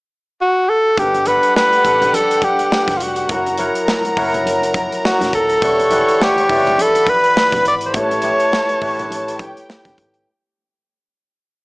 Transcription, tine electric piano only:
0.97 G3 D4 A4 B4 F#5
1.26 G3 D4 A4 B4 F#5
1.84 G3 D4 A4 B4 F#5
3.30 F#3 E4 A#4 C#5 F#5
3.58 F#3 E4 A#4 C#5 F#5
4.17 F#3 E4 A#4 C#5 F#5
5.62 E3 E4 G4 D5 F#5
5.90 E3 E4 G4 D5 F#5
6.49 E3 E4 G4 D5 E5
6.58 F#5
7.95 A3 E4 G4 B4 C#5
8.23 A3 E4 G4 B4 C#5
8.81 A3 E4 G4 B4 C#5

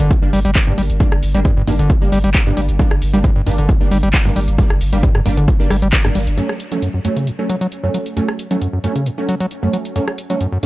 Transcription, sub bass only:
0.00 G1
0.22 G1
0.33 G1
0.45 G1
0.67 G1
0.78 G1
0.90 G1
1.12 G1
1.23 G1
1.34 G1
1.57 G1
1.67 G1
1.79 G1
2.02 G1
2.12 G1
2.24 G1
2.46 G1
2.57 G1
2.69 G1
2.91 G1
3.02 G1
3.14 G1
3.36 G1
3.47 G1
3.58 G1
3.81 G1
3.91 G1
4.03 G1
4.25 G1
4.36 G1
4.48 G1
4.70 G1
4.81 G1
4.93 G1
5.15 G1
5.26 G1
5.37 G1
5.60 G1
5.70 G1
5.82 G1
6.05 G1
6.15 G1
6.27 G1

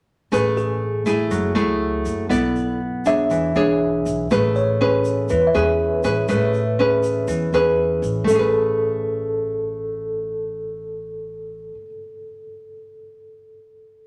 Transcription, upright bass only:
0.32 A1
1.31 F#1
1.56 C#2
2.06 F#1
2.30 B1
3.30 E2
3.56 B1
4.06 B1
4.31 A1
5.31 E2
5.55 E2
6.04 A1
6.29 A1
7.28 E2
7.53 E2
8.02 A1
8.27 A1

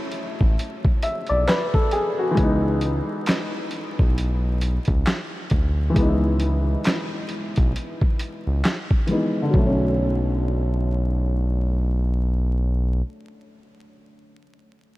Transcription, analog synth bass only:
0.41 A1
1.30 B1
2.38 C#2
4.00 B1
4.88 C#2
5.52 D2
5.97 C#2
7.58 B1
8.47 C#2
9.54 B1

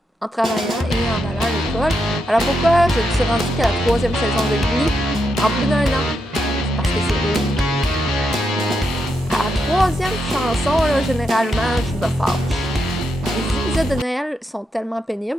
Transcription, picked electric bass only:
0.93 F1
1.17 F1
1.40 D#2
1.66 F1
1.91 G#1
2.15 muted picked electric bass stroke
2.39 F1
2.65 F1
2.90 A#1
3.15 G#1
3.39 F1
3.64 F2
3.89 F1
4.14 C#2
4.64 D#2
4.88 C#2
5.14 C#2
5.38 A#1
5.62 C#2
5.87 D#2
6.13 muted picked electric bass stroke
6.38 C#2
6.62 C#2
6.85 F2
7.09 D#2
7.36 C#2
7.58 C#3
7.83 D#2
8.08 C#2
8.32 G#2
8.82 F1
9.06 F1
9.31 G#1
9.56 C#2
9.80 F1
10.05 F1
10.28 G#1
10.54 F1
10.78 C2
11.03 F1
11.53 D#2
11.77 F1
12.02 F1
12.27 F1
12.51 C#2
12.76 F1
13.01 F1
13.24 G#1
13.50 C#2
13.75 F1

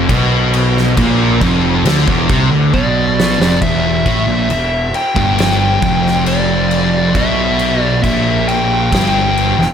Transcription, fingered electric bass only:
0.09 B1
0.97 A#1
1.41 F1
1.86 D2
2.07 E1
2.29 C2
2.52 D2
2.74 B1
3.40 F1
3.62 E1
4.06 A1
4.27 A#1
4.50 E1
5.16 G1
5.82 F1
7.15 B1
8.04 A#1
8.92 G1
9.58 E1

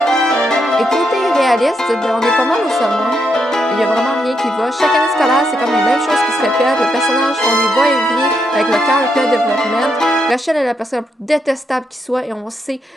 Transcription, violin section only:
0.09 G5
0.32 D5
0.51 E5 F5
0.64 E5
0.76 F5
2.24 A5
2.52 G#5
2.59 F5
2.97 F5
3.04 E5
3.36 D5
3.56 E5
4.81 A5
5.15 F#5
5.59 E5
5.67 F#5
6.10 G#5
6.42 E5
6.76 G#5
6.96 G#5
7.41 C6
7.75 B5
8.18 A5
8.53 G#5
8.74 A5
9.06 F5
9.49 E5
9.80 D5
10.01 G#5

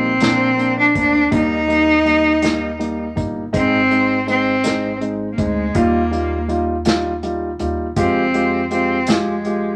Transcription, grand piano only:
Already playing: A#3 D#4
0.21 A#3 C4 D4
0.57 A#3 C4 D4
0.95 A#3 C4 D4
1.31 G3 A#3 D#4
1.68 G3 A#3 D#4
2.05 G3 A#3 D#4
2.42 G3 A#3 D#4
2.79 G3 A#3 D#4
3.16 G3 A#3 D#4
3.53 G#3 C4 D#4
3.90 G#3 C4 D#4
4.27 G#3 C4 D#4
4.64 G#3 C4 D#4
5.01 G#3 C4 D#4
5.38 G#3 C4 D#4
5.75 G3 D#4 F4
6.11 G3 D#4 F4
6.48 G3 D#4 F4
6.85 G3 D#4 F4
7.23 G3 D#4 F4
7.60 G3 D#4 F4
7.96 G#3 F4 G4
8.34 G#3 F4 G4
8.71 G#3 F4 G4
9.08 G#3 F4 G4
9.45 G#3 F4 G4

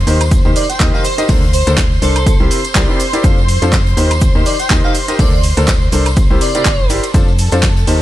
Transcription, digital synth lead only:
0.56 D5
0.69 G5
0.94 F5
1.05 C5
1.53 C5
2.02 A4
4.46 D5
4.60 G5
4.84 F5
5.19 D5
5.33 D5
6.41 D5

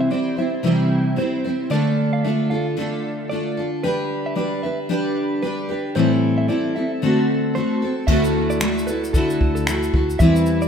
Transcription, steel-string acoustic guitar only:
Already playing: C3 E3 E4 C5
0.10 G3 C4 E4 C5
0.37 G3 C4 E4 C5
0.63 C3 E3 G3 C4 E4 C5
1.16 G3 C4 E4 C5
1.44 G3 C4 E4 C5
1.70 D3 A3 D4 F4 A4
2.24 A3 D4 F4 A4
2.51 D4 F4 A4
2.77 D3 A3 D4 F4 A4
3.31 A3 D4 F4 A4
3.57 D4 F4 A4
3.83 G3 D4 G4 B4
4.35 G3 D4 G4 B4
4.63 D4 G4 B4
4.89 G3 D4 G4 B4
5.42 G3 D4 G4 B4
5.69 D4 G4 B4
5.95 A2 E3 G3 C4 E4 A4
6.48 G3 C4 E4 A4
6.76 G3 C4 E4 A4
7.02 D3 A3 C4 F#4 A4
7.56 A3 C4 F#4 A4
7.82 C4 F#4 A4
8.08 D3 A3 E4 F#4 A4
8.60 A3 E4 F#4 A4
8.88 E4 F#4 A4
9.14 D3 A3 E4 F#4 A4
9.67 A3 E4 F#4 A4
9.94 E4 F#4 A4
10.21 E3 G3 C4 E4 B4

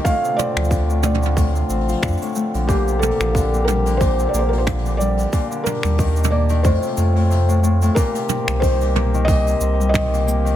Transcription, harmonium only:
0.05 D3 A3 C4 F4
2.69 A#3 G4
5.32 A#3 D4
6.65 A3 C4 F4
7.96 D#3 A#3 C4 G4

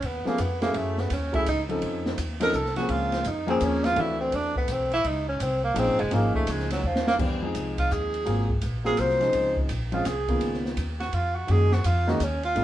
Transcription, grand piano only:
0.25 F3 A3 B3 C#4 G#4
0.61 F#3 A3 C#4 E4 G#4
1.32 F#3 A3 C#4 E4 G#4
1.69 F3 C4 C#4 D#4 A4
2.40 F3 C4 C#4 D#4 A4
2.76 F3 A#3 C4 C#4 G#4
3.47 F3 A#3 C4 C#4 G#4
3.96 E3 A3 C4 D4 F#4
5.74 F3 A#3 C#4 D#4 G#4
6.11 F3 A#3 C#4 D#4 G#4
7.18 E3 G3 B3 D4 G4
7.42 F3 G#3 C4 D#4 G#4
8.25 F#3 A#3 C4 F4 G#4
8.85 F#3 A#3 C4 F4 A#4
9.20 F3 G#3 C4 C#4 D#4
9.92 F3 G#3 C4 C#4 G#4
10.28 D#3 A#3 B3 C#4 F4
11.47 D#3 G#3 A#3 C#4 F#4
12.07 D#3 G#3 A#3 C#4 F#4
12.55 D3 G#3 A#3 B3 F4

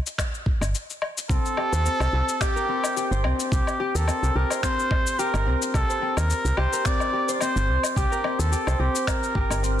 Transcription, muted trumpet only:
1.30 A4
2.41 G4
3.53 G4
3.96 A4
4.36 A#4
4.64 C5
5.19 A#4
5.75 A4
6.18 A#4
6.58 C5
6.86 D5
7.34 D5
7.41 C5
7.97 G4
8.39 A4
8.80 G4
9.08 A#4

